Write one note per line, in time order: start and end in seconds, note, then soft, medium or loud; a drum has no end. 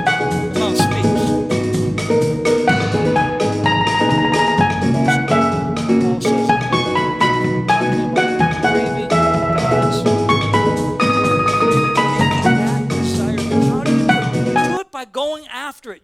0.00 0.32 B1 medium
0.06 0.75 F#5 loud
0.06 cross-stick loud
0.06 closed hi-hat medium
0.06 shaker medium
0.19 0.41 B3 medium
0.19 0.42 D#4 medium
0.19 0.42 G#4 medium
0.19 closed hi-hat medium
0.31 0.68 F#2 medium
0.31 kick medium
0.31 closed hi-hat medium
0.31 shaker loud
0.54 0.79 B3 medium
0.54 0.79 D#4 medium
0.54 0.79 F#4 medium
0.54 cross-stick medium
0.54 closed hi-hat medium
0.54 shaker medium
0.68 closed hi-hat medium
0.79 1.06 G#1 loud
0.79 2.18 G#5 medium
0.79 kick loud
0.79 closed hi-hat medium
0.79 shaker medium
0.91 cross-stick loud
1.02 1.22 D#2 loud
1.02 1.11 B3 medium
1.02 1.11 D#4 medium
1.02 1.11 G#4 medium
1.02 closed hi-hat medium
1.02 shaker medium
1.15 1.36 B3 medium
1.15 1.37 D#4 medium
1.15 1.37 G#4 medium
1.15 closed hi-hat medium
1.26 kick medium
1.26 closed hi-hat medium
1.26 shaker medium
1.49 2.22 G#1 loud
1.49 1.86 B3 medium
1.49 1.87 D#4 medium
1.49 1.87 F#4 medium
1.49 cross-stick medium
1.49 closed hi-hat medium
1.49 shaker medium
1.63 closed hi-hat medium
1.73 kick loud
1.73 closed hi-hat medium
1.73 shaker medium
1.98 cross-stick medium
1.98 closed hi-hat medium
1.98 shaker medium
2.08 2.31 B3 medium
2.08 2.31 D#4 medium
2.08 2.32 A#4 medium
2.08 closed hi-hat medium
2.21 2.58 D#2 medium
2.21 kick medium
2.21 closed hi-hat medium
2.21 shaker loud
2.45 2.69 B3 medium
2.45 2.70 D#4 medium
2.45 2.70 A#4 loud
2.45 cross-stick medium
2.45 closed hi-hat medium
2.45 shaker medium
2.58 closed hi-hat medium
2.68 2.95 G#1 loud
2.68 3.18 F#5 loud
2.68 kick loud
2.68 crash loud
2.80 cross-stick loud
2.92 3.12 D#2 medium
2.92 3.00 B3 medium
2.92 3.00 D#4 medium
2.92 3.01 G#4 medium
2.92 closed hi-hat medium
3.05 3.26 B3 medium
3.05 3.27 D#4 medium
3.05 3.27 B4 medium
3.05 closed hi-hat medium
3.16 3.65 G#5 medium
3.16 kick medium
3.16 closed hi-hat medium
3.40 4.11 G#1 medium
3.40 3.76 B3 medium
3.40 3.77 D#4 medium
3.40 3.77 G#4 medium
3.40 cross-stick medium
3.40 closed hi-hat medium
3.52 closed hi-hat medium
3.64 3.71 A#5 loud
3.64 kick loud
3.64 closed hi-hat medium
3.72 3.80 A#5 medium
3.81 3.86 A#5 medium
3.87 3.93 A#5 medium
3.87 cross-stick loud
3.87 closed hi-hat medium
3.95 4.00 A#5 medium
3.99 4.22 B3 medium
3.99 4.22 D#4 medium
3.99 4.22 G#4 medium
3.99 4.08 A#5 medium
3.99 closed hi-hat medium
4.09 4.48 D#2 medium
4.09 4.17 A#5 medium
4.09 kick loud
4.09 closed hi-hat medium
4.18 4.24 A#5 medium
4.25 4.31 A#5 medium
4.32 4.59 B3 medium
4.32 4.59 D#4 medium
4.32 4.59 G#4 medium
4.32 4.38 A#5 medium
4.32 cross-stick medium
4.32 closed hi-hat loud
4.39 4.47 A#5 medium
4.46 4.55 A#5 medium
4.46 closed hi-hat medium
4.57 4.85 F#1 loud
4.57 5.09 G#5 loud
4.57 kick loud
4.57 closed hi-hat medium
4.70 cross-stick loud
4.81 5.01 C#2 loud
4.81 4.90 A#3 medium
4.81 4.90 C#4 medium
4.81 4.90 F#4 medium
4.81 closed hi-hat medium
4.94 5.16 A#3 medium
4.94 5.16 C#4 medium
4.94 5.16 E4 medium
4.94 closed hi-hat medium
5.04 5.30 F#5 medium
5.04 kick medium
5.04 closed hi-hat medium
5.28 6.01 F#1 loud
5.28 5.66 A#3 medium
5.28 5.66 C#4 medium
5.28 5.67 G#4 medium
5.28 6.22 E5 medium
5.28 cross-stick medium
5.28 closed hi-hat medium
5.41 closed hi-hat medium
5.52 kick loud
5.52 closed hi-hat medium
5.77 cross-stick medium
5.77 closed hi-hat medium
5.88 6.11 A#3 medium
5.88 6.11 C#4 medium
5.88 6.11 F#4 medium
5.88 closed hi-hat medium
6.00 6.38 A#1 medium
6.00 kick medium
6.00 closed hi-hat medium
6.24 6.49 A#3 medium
6.24 6.49 C#4 medium
6.24 6.49 G#4 loud
6.24 cross-stick loud
6.24 closed hi-hat medium
6.38 closed hi-hat medium
6.49 6.75 B1 loud
6.49 6.74 G#5 loud
6.49 kick loud
6.49 closed hi-hat medium
6.61 cross-stick loud
6.72 6.92 F#2 loud
6.72 6.80 B3 medium
6.72 6.80 D#4 medium
6.72 6.80 F#4 medium
6.72 6.95 C#6 loud
6.72 closed hi-hat medium
6.85 7.07 B3 medium
6.85 7.07 D#4 medium
6.85 7.07 F#4 medium
6.85 closed hi-hat medium
6.95 7.18 B5 loud
6.95 kick medium
6.95 closed hi-hat medium
7.20 7.93 B1 loud
7.20 7.58 B3 medium
7.20 7.58 D#4 medium
7.20 7.58 F#4 medium
7.20 7.70 B5 loud
7.20 cross-stick medium
7.20 closed hi-hat medium
7.33 closed hi-hat medium
7.44 kick loud
7.44 closed hi-hat medium
7.69 8.18 G#5 loud
7.69 cross-stick loud
7.69 closed hi-hat medium
7.80 8.02 B3 medium
7.80 8.02 D#4 medium
7.80 8.02 F#4 medium
7.80 closed hi-hat medium
7.92 8.29 D#2 loud
7.92 kick loud
7.92 closed hi-hat medium
8.15 8.39 B3 medium
8.15 8.40 D#4 medium
8.15 8.40 F#4 medium
8.15 8.28 F#5 medium
8.15 cross-stick loud
8.15 closed hi-hat medium
8.28 closed hi-hat medium
8.39 8.64 E2 loud
8.39 8.62 G#5 loud
8.39 kick loud
8.39 closed hi-hat medium
8.51 cross-stick loud
8.62 8.82 B1 loud
8.62 8.70 B3 medium
8.62 8.71 E4 medium
8.62 8.71 G#4 medium
8.62 9.13 F#5 loud
8.62 closed hi-hat loud
8.74 8.96 B3 medium
8.74 8.97 E4 medium
8.74 8.97 G#4 medium
8.74 closed hi-hat medium
8.86 kick medium
8.86 closed hi-hat medium
9.10 9.59 E2 loud
9.10 9.47 B3 medium
9.10 9.47 E4 medium
9.10 9.47 G#4 medium
9.10 9.19 E5 medium
9.10 cross-stick medium
9.10 closed hi-hat loud
9.20 9.25 E5 medium
9.20 closed hi-hat medium
9.27 9.33 E5 medium
9.33 9.41 E5 soft
9.33 kick loud
9.33 closed hi-hat medium
9.42 9.49 E5 medium
9.50 9.55 E5 soft
9.56 9.63 E5 medium
9.56 cross-stick medium
9.56 closed hi-hat medium
9.61 9.81 B1 loud
9.61 9.70 E5 medium
9.71 9.92 B3 medium
9.71 9.92 E4 medium
9.71 9.93 G#4 medium
9.71 9.78 E5 medium
9.71 closed hi-hat medium
9.82 10.04 A#1 medium
9.82 kick loud
9.82 closed hi-hat medium
10.05 10.28 G#1 medium
10.05 10.29 B3 medium
10.05 10.30 E4 medium
10.05 10.30 G#4 loud
10.05 cross-stick medium
10.05 closed hi-hat medium
10.18 closed hi-hat medium
10.29 10.57 G#1 loud
10.29 10.54 C#6 loud
10.29 kick loud
10.29 closed hi-hat medium
10.29 shaker medium
10.41 cross-stick medium
10.53 10.73 D#2 loud
10.53 10.61 B3 medium
10.53 10.61 D#4 medium
10.53 10.61 G#4 medium
10.53 11.03 B5 loud
10.53 closed hi-hat medium
10.53 shaker medium
10.65 10.87 B3 medium
10.65 10.87 D#4 medium
10.65 10.87 G#4 medium
10.65 closed hi-hat medium
10.76 kick medium
10.76 closed hi-hat medium
10.76 shaker loud
11.00 11.72 G#1 loud
11.00 11.37 B3 medium
11.00 11.37 D#4 medium
11.00 11.38 B4 medium
11.00 11.09 D#6 loud
11.00 cross-stick medium
11.00 closed hi-hat medium
11.00 shaker medium
11.10 11.16 D#6 medium
11.10 closed hi-hat medium
11.17 11.23 D#6 medium
11.24 11.30 D#6 medium
11.24 kick loud
11.24 closed hi-hat medium
11.24 shaker loud
11.31 11.38 D#6 medium
11.39 11.45 D#6 medium
11.46 11.52 D#6 medium
11.46 cross-stick medium
11.46 closed hi-hat medium
11.46 shaker medium
11.54 11.59 D#6 medium
11.60 11.83 B3 medium
11.60 11.82 D#4 medium
11.60 11.83 A#4 medium
11.60 11.67 D#6 medium
11.60 closed hi-hat medium
11.68 11.76 D#6 medium
11.68 kick medium
11.68 closed hi-hat medium
11.68 shaker loud
11.72 12.08 C#2 loud
11.77 11.83 D#6 medium
11.84 11.92 D#6 medium
11.95 12.21 B3 medium
11.95 12.21 D#4 medium
11.95 12.21 G#4 medium
11.95 12.08 B5 loud
11.95 cross-stick loud
11.95 closed hi-hat medium
11.95 shaker loud
12.08 closed hi-hat medium
12.19 12.46 F#1 loud
12.19 12.45 A#5 loud
12.19 kick loud
12.19 closed hi-hat medium
12.19 shaker loud
12.31 cross-stick medium
12.42 12.62 C#2 loud
12.42 12.51 A#3 medium
12.42 12.51 C#4 medium
12.42 12.52 F#4 medium
12.42 closed hi-hat loud
12.42 shaker medium
12.46 12.89 F#5 medium
12.55 12.78 A#3 medium
12.55 12.78 C#4 medium
12.55 12.78 G#4 medium
12.55 closed hi-hat medium
12.66 kick medium
12.66 closed hi-hat medium
12.66 shaker loud
12.90 13.62 F#1 loud
12.90 13.27 A#3 medium
12.90 13.27 C#4 medium
12.90 13.28 F#4 medium
12.90 cross-stick medium
12.90 closed hi-hat medium
12.90 shaker medium
13.02 closed hi-hat medium
13.14 kick loud
13.14 closed hi-hat medium
13.14 shaker loud
13.38 cross-stick loud
13.38 closed hi-hat medium
13.38 shaker medium
13.51 13.72 A#3 medium
13.51 13.72 C#4 medium
13.51 13.73 G#4 loud
13.51 closed hi-hat medium
13.61 13.98 C#2 medium
13.61 kick loud
13.61 closed hi-hat medium
13.61 shaker medium
13.85 14.09 A#3 medium
13.85 14.10 C#4 medium
13.85 14.10 D#4 medium
13.85 cross-stick medium
13.85 closed hi-hat medium
13.85 shaker medium
13.98 closed hi-hat medium
14.09 14.36 B1 loud
14.09 14.58 F#5 loud
14.09 kick loud
14.09 closed hi-hat medium
14.09 shaker medium
14.22 cross-stick loud
14.33 14.52 F#2 loud
14.33 14.41 B3 medium
14.33 14.41 D#4 medium
14.33 14.41 F#4 medium
14.33 closed hi-hat loud
14.33 shaker medium
14.45 14.67 B3 medium
14.45 14.67 D#4 medium
14.45 14.68 F#4 medium
14.45 closed hi-hat medium
14.56 14.77 G#5 loud
14.56 kick medium
14.56 closed hi-hat medium
14.56 shaker medium